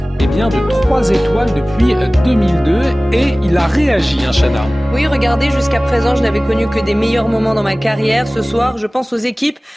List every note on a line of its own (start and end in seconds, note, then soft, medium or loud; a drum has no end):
0.00 0.18 F#1 medium
0.00 0.22 D#3 medium
0.00 0.17 F#3 soft
0.00 0.19 F#3 medium
0.00 0.16 C#4 medium
0.00 4.34 D#4 medium
0.00 0.17 G#4 soft
0.00 2.11 G#4 medium
0.00 0.18 F5 medium
0.00 0.19 F5 medium
0.19 1.76 G#1 loud
0.19 1.11 G#2 medium
0.19 2.12 F#3 medium
0.19 2.09 A#3 medium
0.19 2.12 A#3 medium
0.19 2.10 F#4 medium
0.19 2.11 G#4 medium
0.19 0.28 C5 medium
0.19 kick loud
0.19 closed hi-hat medium
0.29 2.15 C#5 medium
0.51 0.67 G#4 medium
0.51 closed hi-hat soft
0.69 0.84 C5 medium
0.82 1.78 C#4 medium
0.82 1.78 F#4 medium
0.82 1.48 A#4 loud
0.82 kick medium
0.82 closed hi-hat soft
1.14 snare medium
1.14 closed hi-hat medium
1.48 1.81 G#4 medium
1.48 closed hi-hat soft
1.80 2.11 C2 medium
1.80 2.12 F#4 medium
1.80 kick medium
1.80 closed hi-hat soft
2.13 3.93 C#2 loud
2.13 3.17 C#3 soft
2.13 4.35 D#3 medium
2.13 3.94 G#3 medium
2.13 4.33 C4 medium
2.13 4.35 C4 medium
2.13 3.94 C4 medium
2.13 2.21 E4 soft
2.13 4.35 F4 medium
2.13 3.97 F4 medium
2.13 4.34 C5 medium
2.13 4.35 D#5 medium
2.13 kick medium
2.13 closed hi-hat medium
2.20 4.34 F4 medium
2.48 closed hi-hat soft
2.83 closed hi-hat soft
3.21 snare soft
3.58 snare medium
3.97 4.34 C2 medium
3.97 snare medium
4.18 snare medium
4.34 8.69 C#2 medium
4.34 8.70 C#2 medium
4.34 8.66 C#4 medium
4.34 8.68 F4 medium
4.34 kick medium
4.34 crash medium
4.38 8.72 D#3 medium
4.38 8.72 C#4 medium
4.38 8.71 F4 medium
4.38 8.71 C5 medium
4.38 8.73 D#5 medium